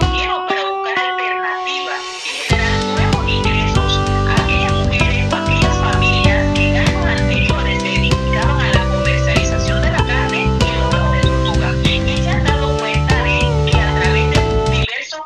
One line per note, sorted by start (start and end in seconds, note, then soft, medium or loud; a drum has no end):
0.01 0.50 F#4 medium
0.01 kick loud
0.01 snare medium
0.50 0.93 G4 medium
0.97 2.16 F#4 medium
1.26 reverse cymbal medium
2.50 2.76 G1 loud
2.50 3.40 G2 medium
2.50 2.95 G3 medium
2.50 2.95 B3 medium
2.50 2.96 D4 medium
2.50 2.96 G4 medium
2.50 3.10 A4 medium
2.50 2.96 B4 medium
2.50 kick loud
2.50 crash loud
2.50 ride medium
2.82 ride medium
2.97 3.10 G1 loud
2.97 ride soft
3.12 3.39 G1 loud
3.12 3.57 G3 medium
3.12 3.58 B3 medium
3.12 3.58 D4 medium
3.12 3.58 G4 medium
3.12 3.58 A4 medium
3.12 3.45 B4 medium
3.12 kick loud
3.12 snare loud
3.12 clap medium
3.12 ride medium
3.44 3.70 G1 loud
3.44 3.76 A4 medium
3.44 floor tom medium
3.44 ride medium
3.75 4.01 G1 loud
3.75 4.20 G3 medium
3.75 4.20 B3 medium
3.75 4.20 D4 medium
3.75 4.21 G4 medium
3.75 4.34 G4 medium
3.75 4.21 B4 medium
3.75 kick loud
3.75 ride medium
4.07 4.32 G1 loud
4.07 ride medium
4.37 4.63 E1 medium
4.37 4.82 G3 medium
4.37 4.82 B3 medium
4.37 4.82 D4 medium
4.37 4.83 G4 medium
4.37 4.82 G4 medium
4.37 4.83 D5 medium
4.37 kick loud
4.37 snare loud
4.37 clap medium
4.37 ride medium
4.53 floor tom medium
4.69 4.94 F#1 medium
4.69 ride medium
4.84 floor tom medium
4.99 5.26 G1 loud
4.99 5.90 G2 medium
4.99 5.44 G3 medium
4.99 5.45 B3 medium
4.99 5.45 D4 medium
4.99 5.09 E4 medium
4.99 5.45 G4 medium
4.99 5.45 B4 medium
4.99 kick loud
4.99 ride medium
5.31 5.63 E4 medium
5.31 ride medium
5.46 5.59 G1 loud
5.46 ride soft
5.62 5.88 G1 loud
5.62 6.07 G3 medium
5.62 6.07 B3 medium
5.62 6.07 D4 medium
5.62 6.27 F#4 loud
5.62 6.07 B4 medium
5.62 6.08 D5 medium
5.62 kick loud
5.62 snare loud
5.62 clap medium
5.62 ride medium
5.93 6.19 G1 loud
5.93 floor tom medium
5.93 ride medium
6.24 6.50 G1 loud
6.24 6.69 G3 medium
6.24 6.69 B3 medium
6.24 6.69 D4 medium
6.24 6.83 D4 medium
6.24 6.70 G4 medium
6.24 6.70 D5 medium
6.24 kick loud
6.24 ride medium
6.56 6.81 G1 loud
6.56 ride medium
6.86 7.12 E1 medium
6.86 7.31 G3 medium
6.86 7.31 B3 medium
6.86 7.32 D4 medium
6.86 7.31 D4 medium
6.86 7.32 G4 medium
6.86 7.32 B4 medium
6.86 kick loud
6.86 snare loud
6.86 clap loud
6.86 ride medium
7.02 floor tom medium
7.18 7.44 B1 medium
7.18 ride medium
7.34 floor tom medium
7.48 7.75 C2 loud
7.48 8.38 C3 medium
7.48 7.93 G3 medium
7.48 7.94 C4 medium
7.48 7.94 E4 medium
7.48 7.94 G4 medium
7.48 8.12 B4 loud
7.48 7.94 E5 medium
7.48 kick loud
7.48 ride medium
7.80 ride medium
7.96 8.09 C2 loud
7.96 ride soft
8.10 8.37 C2 loud
8.10 8.56 G3 medium
8.10 8.56 C4 medium
8.10 8.56 E4 medium
8.10 8.56 G4 medium
8.10 8.56 C5 medium
8.10 8.75 C5 loud
8.10 kick loud
8.10 snare loud
8.10 clap medium
8.10 ride medium
8.42 8.68 C2 loud
8.42 floor tom medium
8.42 ride medium
8.73 8.99 C2 loud
8.73 9.18 G3 medium
8.73 9.18 C4 medium
8.73 9.18 E4 medium
8.73 9.19 G4 medium
8.73 9.19 B4 loud
8.73 9.33 D5 loud
8.73 kick loud
8.73 ride medium
9.05 9.30 C2 loud
9.05 ride medium
9.35 9.62 F#1 loud
9.35 9.80 G3 medium
9.35 9.81 C4 medium
9.35 9.81 E4 medium
9.35 9.81 G4 medium
9.35 9.81 C5 medium
9.35 9.95 E5 loud
9.35 kick loud
9.35 snare loud
9.35 clap medium
9.35 ride medium
9.52 floor tom medium
9.67 9.93 B1 loud
9.67 ride medium
9.84 floor tom medium
9.97 10.24 C2 medium
9.97 10.88 C3 medium
9.97 10.43 G3 medium
9.97 10.43 C4 medium
9.97 10.43 E4 medium
9.97 10.43 G4 medium
9.97 10.57 A4 loud
9.97 10.05 B4 medium
9.97 kick loud
9.97 ride medium
10.06 10.47 C5 medium
10.29 ride medium
10.45 10.58 C2 loud
10.60 10.86 C2 medium
10.60 11.05 G3 medium
10.60 11.05 C4 medium
10.60 11.06 E4 medium
10.60 11.06 G4 medium
10.60 10.93 B4 loud
10.60 11.06 E5 medium
10.60 kick loud
10.60 snare loud
10.60 clap medium
10.60 ride medium
10.91 11.17 C2 loud
10.91 11.82 C5 medium
10.91 floor tom medium
10.91 ride medium
11.22 11.48 C2 loud
11.22 11.67 G3 medium
11.22 11.68 C4 medium
11.22 11.68 E4 medium
11.22 11.68 G4 medium
11.22 11.68 C5 medium
11.22 kick loud
11.22 ride medium
11.54 11.80 C2 loud
11.54 floor tom medium
11.54 ride medium
11.84 12.11 G1 loud
11.84 12.30 G3 medium
11.84 12.30 C4 medium
11.84 12.30 E4 medium
11.84 12.30 G4 medium
11.84 12.31 C5 loud
11.84 kick loud
11.84 snare loud
11.84 clap medium
11.84 ride medium
12.01 floor tom medium
12.16 12.42 C2 medium
12.16 ride medium
12.32 floor tom medium
12.47 12.73 D2 loud
12.47 13.37 D3 medium
12.47 12.92 A3 medium
12.47 12.92 D4 medium
12.47 12.93 F#4 medium
12.47 13.11 A4 medium
12.47 12.93 A4 medium
12.47 12.93 D5 medium
12.47 kick loud
12.47 ride medium
12.79 ride medium
12.94 13.07 D2 loud
12.94 ride soft
13.09 13.36 D2 loud
13.09 13.55 A3 medium
13.09 13.55 D4 medium
13.09 13.55 F#4 medium
13.09 13.55 A4 medium
13.09 13.55 B4 medium
13.09 13.56 D5 medium
13.09 kick loud
13.09 snare loud
13.09 clap medium
13.09 ride medium
13.41 13.67 D2 loud
13.41 floor tom medium
13.41 ride medium
13.55 13.69 A4 medium
13.71 13.98 D2 loud
13.71 14.17 A3 medium
13.71 14.17 D4 medium
13.71 14.17 F#4 medium
13.71 14.18 A4 medium
13.71 14.32 A4 medium
13.71 14.18 B4 medium
13.71 kick loud
13.71 ride medium
14.04 14.29 D2 loud
14.04 ride medium
14.34 14.61 A1 loud
14.34 14.79 A3 medium
14.34 14.79 D4 medium
14.34 14.80 F#4 medium
14.34 14.80 A4 medium
14.34 14.80 E5 medium
14.34 kick loud
14.34 snare loud
14.34 clap loud
14.34 ride medium
14.51 floor tom medium
14.66 14.86 C2 loud
14.66 ride medium
14.82 floor tom medium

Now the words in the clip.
unieron para buscar alternativas y generar nuevos ingresos aquellas mujeres o aquellas familias que en años anteriores se dedicaban a la comercialización de la carne y los huevos de tortuga y se han dado cuenta de que a través de diversos